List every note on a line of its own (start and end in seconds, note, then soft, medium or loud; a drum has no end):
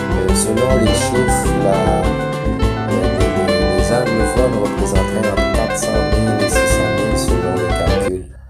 0.00 0.14 C3 medium
0.00 0.26 C3 medium
0.00 0.26 G3 medium
0.00 0.27 B3 medium
0.00 0.11 E4 medium
0.00 0.27 E4 medium
0.00 0.11 B4 medium
0.00 0.29 B4 medium
0.00 0.12 C5 medium
0.00 0.12 E5 medium
0.09 0.24 G3 medium
0.09 muted cavaquinho stroke soft
0.09 kick medium
0.09 closed hi-hat soft
0.28 0.84 G2 medium
0.28 0.87 G3 loud
0.28 0.42 A4 medium
0.28 kick medium
0.28 cross-stick medium
0.28 closed hi-hat medium
0.44 0.68 G3 medium
0.44 0.68 B3 medium
0.44 0.69 E4 medium
0.44 0.56 B4 soft
0.44 0.57 C5 soft
0.44 0.57 E5 medium
0.56 0.71 E4 medium
0.56 0.70 B4 medium
0.56 0.69 C5 medium
0.56 0.70 C5 medium
0.56 0.69 E5 medium
0.56 closed hi-hat medium
0.69 0.96 G3 medium
0.69 0.96 A3 medium
0.69 0.97 E4 medium
0.69 0.85 B4 soft
0.69 0.85 C5 soft
0.69 0.84 E5 medium
0.69 0.85 E5 medium
0.69 kick medium
0.69 cross-stick medium
0.69 closed hi-hat soft
0.86 1.24 C3 loud
0.86 1.43 C3 medium
0.86 1.00 A4 medium
0.86 1.00 C5 medium
0.86 1.00 D5 loud
0.86 1.01 E5 medium
0.86 1.01 G5 medium
0.86 kick medium
0.86 cross-stick medium
0.86 closed hi-hat medium
1.00 1.07 C5 medium
1.00 1.14 C5 soft
1.00 1.14 E5 soft
1.00 1.14 G5 soft
1.00 closed hi-hat soft
1.14 1.55 G3 medium
1.14 1.55 A3 medium
1.14 1.55 E4 medium
1.14 1.46 B4 medium
1.14 cross-stick medium
1.14 closed hi-hat soft
1.26 1.40 C3 medium
1.26 1.58 C5 medium
1.26 1.58 E5 medium
1.26 1.57 G5 medium
1.26 kick medium
1.26 closed hi-hat soft
1.44 2.00 C3 medium
1.44 1.82 E3 medium
1.44 1.59 G4 loud
1.44 kick medium
1.44 cross-stick medium
1.44 closed hi-hat medium
1.60 1.99 G3 medium
1.60 2.00 A3 medium
1.60 1.99 E4 medium
1.60 1.71 G4 medium
1.60 1.72 C5 soft
1.60 1.73 E5 soft
1.60 1.73 G5 soft
1.60 closed hi-hat soft
1.72 2.00 A4 medium
1.72 1.87 A4 soft
1.72 1.87 C5 soft
1.72 1.86 E5 medium
1.72 1.85 G5 medium
1.72 cross-stick medium
1.72 closed hi-hat soft
1.84 1.99 E3 medium
1.84 2.02 C5 medium
1.84 2.01 E5 medium
1.84 2.01 G5 medium
1.84 kick medium
1.84 closed hi-hat soft
2.02 2.43 D3 medium
2.02 2.59 D3 medium
2.02 2.31 A3 medium
2.02 2.31 C4 medium
2.02 2.17 D4 medium
2.02 2.31 F#4 medium
2.02 2.57 C5 medium
2.02 2.17 C5 medium
2.02 2.17 D5 medium
2.02 2.17 F#5 medium
2.02 kick medium
2.02 cross-stick medium
2.02 closed hi-hat medium
2.19 2.31 C5 soft
2.19 2.31 D5 soft
2.19 2.32 F#5 soft
2.19 closed hi-hat soft
2.32 2.43 D4 medium
2.32 2.43 C5 medium
2.32 2.43 D5 medium
2.32 2.44 F#5 medium
2.32 cross-stick medium
2.32 closed hi-hat soft
2.43 2.57 A2 medium
2.43 2.85 A3 medium
2.43 2.85 C4 medium
2.43 2.86 F#4 medium
2.43 muted cavaquinho stroke soft
2.43 kick medium
2.43 closed hi-hat soft
2.59 3.17 A2 medium
2.59 3.20 A2 loud
2.59 2.87 A4 medium
2.59 kick medium
2.63 cross-stick medium
2.63 closed hi-hat medium
2.76 2.88 C5 soft
2.76 2.89 D5 soft
2.76 2.89 F#5 medium
2.88 3.15 A3 medium
2.88 3.15 C4 medium
2.88 3.03 D4 medium
2.88 3.15 F#4 medium
2.88 3.03 C5 medium
2.88 3.02 D5 medium
2.88 3.01 F#5 medium
2.88 closed hi-hat medium
3.01 3.18 C5 soft
3.01 3.20 D5 medium
3.01 3.18 D5 soft
3.01 3.17 F#5 soft
3.01 kick medium
3.01 cross-stick medium
3.01 closed hi-hat soft
3.18 3.75 D3 medium
3.18 3.57 D3 medium
3.18 3.29 G3 medium
3.18 3.29 B3 medium
3.18 3.33 D4 medium
3.18 3.29 F#4 medium
3.18 3.33 G4 medium
3.18 3.33 B4 medium
3.18 3.47 E5 medium
3.18 3.33 F#5 medium
3.18 kick medium
3.18 cross-stick medium
3.18 closed hi-hat medium
3.34 3.74 G3 medium
3.34 3.74 B3 medium
3.34 3.74 F#4 medium
3.34 3.47 G4 soft
3.34 3.47 B4 soft
3.34 3.48 F#5 medium
3.34 closed hi-hat soft
3.48 4.03 D5 loud
3.48 cross-stick medium
3.48 closed hi-hat soft
3.59 3.74 D3 medium
3.59 3.91 G4 medium
3.59 3.91 B4 medium
3.59 3.91 F#5 medium
3.59 kick medium
3.77 4.33 D3 medium
3.77 4.16 D3 medium
3.77 3.95 G3 medium
3.77 3.95 B3 medium
3.77 3.96 F#4 medium
3.77 kick medium
3.77 cross-stick medium
3.77 closed hi-hat medium
3.93 4.06 G4 soft
3.93 4.06 B4 soft
3.93 4.07 F#5 soft
3.93 closed hi-hat soft
4.06 4.24 G3 medium
4.06 4.24 B3 medium
4.06 4.21 D4 medium
4.06 4.24 F#4 medium
4.06 4.20 G4 medium
4.06 4.19 B4 medium
4.06 4.63 C5 medium
4.06 4.18 F#5 medium
4.06 cross-stick medium
4.06 closed hi-hat soft
4.18 4.32 D3 medium
4.18 4.35 G4 medium
4.18 4.35 B4 medium
4.18 4.34 F#5 medium
4.18 kick medium
4.18 closed hi-hat soft
4.36 4.92 C3 medium
4.36 4.80 C3 medium
4.36 4.61 G3 medium
4.36 4.61 B3 medium
4.36 4.50 E4 medium
4.36 4.61 E4 medium
4.36 4.50 B4 medium
4.36 4.51 C5 medium
4.36 4.51 E5 medium
4.36 kick medium
4.36 cross-stick medium
4.36 closed hi-hat medium
4.52 4.64 B4 soft
4.52 4.64 C5 soft
4.52 4.64 E5 medium
4.52 closed hi-hat soft
4.64 5.04 G3 medium
4.64 5.05 B3 medium
4.64 4.76 E4 medium
4.64 5.05 E4 medium
4.64 4.77 B4 medium
4.64 4.77 C5 medium
4.64 4.77 E5 medium
4.64 cross-stick medium
4.64 closed hi-hat medium
4.76 4.90 G3 medium
4.76 muted cavaquinho stroke soft
4.76 kick medium
4.76 closed hi-hat soft
4.95 5.51 G2 medium
4.95 5.54 G3 loud
4.95 5.22 B4 medium
4.95 kick medium
4.95 cross-stick medium
4.95 closed hi-hat medium
5.10 5.35 G3 medium
5.10 5.35 B3 medium
5.10 5.35 E4 medium
5.10 5.23 B4 soft
5.10 5.23 C5 soft
5.10 5.23 E5 soft
5.23 5.37 E4 medium
5.23 5.37 B4 medium
5.23 5.30 C5 medium
5.23 5.36 C5 medium
5.23 5.35 E5 medium
5.23 closed hi-hat medium
5.37 5.62 C4 medium
5.37 5.63 E4 medium
5.37 5.63 F#4 medium
5.37 5.52 B4 soft
5.37 5.52 C5 soft
5.37 5.51 E5 medium
5.37 5.56 E5 loud
5.37 kick medium
5.37 cross-stick medium
5.37 closed hi-hat soft
5.53 6.09 D3 medium
5.53 5.91 D3 loud
5.53 5.67 D4 medium
5.53 5.67 C5 medium
5.53 5.67 D5 medium
5.53 5.68 D5 loud
5.53 5.67 F#5 medium
5.53 kick medium
5.53 cross-stick medium
5.53 closed hi-hat medium
5.68 5.80 C5 soft
5.68 5.76 C5 medium
5.68 5.80 D5 soft
5.68 5.80 F#5 soft
5.68 closed hi-hat soft
5.81 6.09 C4 medium
5.81 6.10 E4 medium
5.81 6.10 F#4 medium
5.81 6.36 D5 loud
5.81 muted cavaquinho stroke soft
5.81 cross-stick medium
5.81 closed hi-hat soft
5.93 6.07 D3 medium
5.93 6.24 C5 medium
5.93 6.24 D5 medium
5.93 6.23 F#5 medium
5.93 kick medium
5.93 closed hi-hat soft
6.12 6.67 A2 medium
6.12 6.49 A2 medium
6.12 kick medium
6.12 cross-stick medium
6.12 closed hi-hat medium
6.26 6.51 C4 medium
6.26 6.52 E4 medium
6.26 6.52 F#4 medium
6.26 6.38 C5 soft
6.26 6.39 D5 soft
6.26 6.38 F#5 medium
6.26 closed hi-hat soft
6.38 6.53 D4 medium
6.38 6.52 C5 medium
6.38 6.51 D5 medium
6.38 6.48 D5 loud
6.38 6.50 F#5 medium
6.38 cross-stick medium
6.38 closed hi-hat soft
6.51 6.65 A2 medium
6.51 6.65 C4 medium
6.51 6.68 C5 medium
6.51 6.67 D5 medium
6.51 6.67 F#5 medium
6.51 kick medium
6.51 closed hi-hat soft
6.55 6.65 E4 medium
6.55 6.65 F#4 medium
6.55 7.24 C5 loud
6.69 6.95 A2 medium
6.69 7.26 D3 medium
6.69 7.10 C4 medium
6.69 6.83 D4 medium
6.69 7.10 E4 medium
6.69 7.10 F#4 medium
6.69 6.83 C5 medium
6.69 6.83 D5 medium
6.69 6.83 F#5 medium
6.69 kick medium
6.69 cross-stick medium
6.69 closed hi-hat medium
6.84 6.95 C5 soft
6.84 6.96 D5 soft
6.84 6.96 F#5 soft
6.84 closed hi-hat soft
6.96 7.25 C3 medium
6.96 7.09 D4 medium
6.96 7.09 C5 medium
6.96 7.09 D5 medium
6.96 7.10 F#5 medium
6.96 cross-stick medium
6.96 closed hi-hat soft
7.10 7.37 C4 medium
7.10 7.37 E4 medium
7.10 7.38 F#4 medium
7.10 muted cavaquinho stroke soft
7.10 kick medium
7.10 closed hi-hat soft
7.28 7.84 A2 medium
7.28 7.54 B2 medium
7.28 7.56 A4 medium
7.28 kick medium
7.28 cross-stick medium
7.28 closed hi-hat medium
7.42 7.82 C4 medium
7.42 7.82 E4 medium
7.42 7.83 F#4 medium
7.42 7.55 C5 soft
7.42 7.55 D5 soft
7.42 7.55 F#5 soft
7.55 7.83 A2 medium
7.55 7.70 D4 medium
7.55 7.69 C5 medium
7.55 7.71 C5 medium
7.55 7.68 D5 medium
7.55 7.67 F#5 medium
7.55 closed hi-hat soft
7.68 7.84 C5 soft
7.68 7.84 D5 soft
7.68 7.85 E5 medium
7.68 7.84 F#5 medium
7.68 kick medium
7.68 cross-stick medium
7.68 closed hi-hat soft
7.86 8.08 G2 soft
7.86 8.08 G2 loud
7.86 7.95 E3 medium
7.86 7.95 B3 medium
7.86 7.95 D4 medium
7.86 7.99 E4 medium
7.86 8.00 G4 medium
7.86 8.00 B4 medium
7.86 8.00 D5 medium
7.86 7.95 D5 medium
7.86 kick medium
7.86 cross-stick medium
7.86 closed hi-hat medium
8.01 8.08 E3 medium
8.01 8.08 B3 medium
8.01 8.08 D4 medium
8.01 8.08 G4 soft
8.01 8.08 B4 soft
8.01 8.08 C5 medium
8.01 8.08 D5 soft
8.01 closed hi-hat soft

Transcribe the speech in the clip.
selon les chiffres, la, les, anglophones représenteraient entre 400 000 et 600 000 selon les calculs